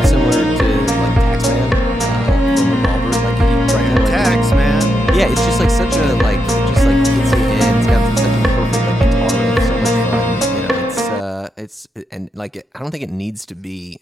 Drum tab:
SH |-x-x-x-x|-x-x-x-x|-x-x-x-x|-x-x-x-x|
SD |--r---r-|--r---r-|--r---r-|--r---r-|
BD |o-o-o-o-|o-o-o-o-|o-o-o-o-|o-o-o-o-|

SH |-x-x-x-x|
SD |--r---r-|
BD |o-o-----|